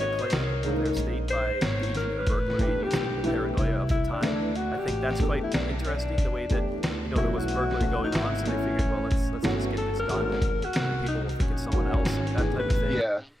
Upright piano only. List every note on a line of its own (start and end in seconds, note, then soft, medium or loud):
0.63 1.13 D#3 medium
0.63 1.13 G#3 medium
0.63 1.14 A#3 medium
0.63 1.14 C#4 medium
0.63 0.73 D4 medium
0.72 1.18 D#4 medium
2.58 3.21 E3 medium
2.58 3.22 A3 medium
2.58 3.23 B3 medium
2.58 2.68 C#4 medium
2.58 3.54 G4 medium
2.66 3.24 D4 medium
3.23 3.74 E3 medium
3.23 3.74 A3 medium
3.23 3.74 B3 medium
3.23 3.75 D4 medium
3.23 3.75 E4 medium
4.21 4.47 E3 medium
4.21 4.48 A3 medium
4.21 4.48 B3 medium
4.21 4.49 D4 medium
4.21 4.49 E4 medium
5.19 5.69 E3 medium
5.19 5.70 A3 medium
5.19 5.70 B3 medium
5.19 5.71 D4 medium
5.19 5.71 A4 medium
6.49 7.00 E3 medium
6.49 7.00 A3 medium
6.49 7.01 B3 medium
6.49 7.01 D4 medium
6.49 7.01 G4 medium
7.14 7.24 D#3 medium
7.14 7.72 A3 medium
7.14 7.72 B3 medium
7.14 7.73 C#4 medium
7.14 7.73 F#4 medium
7.21 7.75 E3 medium
7.79 8.43 E3 medium
7.79 8.44 A3 medium
7.79 8.44 B3 medium
7.79 8.45 C#4 medium
7.79 8.75 F#4 medium
8.44 8.95 E3 medium
8.44 8.96 A3 medium
8.44 8.96 B3 medium
8.44 8.96 C#4 medium
8.44 8.97 E4 medium
9.42 9.69 E3 medium
9.42 9.70 A3 medium
9.42 9.70 B3 medium
9.42 9.70 C#4 medium
9.42 9.71 F#4 medium
10.08 10.35 D#3 medium
10.08 10.35 G#3 soft
10.08 10.35 A#3 medium
10.08 10.36 C#4 medium
10.08 10.36 F#4 medium
11.71 12.65 D#3 medium
11.71 12.66 G#3 soft
11.71 12.66 A#3 medium
11.71 12.66 C#4 medium
11.71 12.67 F#4 medium
12.37 13.01 E3 medium
12.37 13.01 A3 medium
12.37 13.01 B3 medium
12.37 13.01 D4 medium
12.37 13.01 G4 medium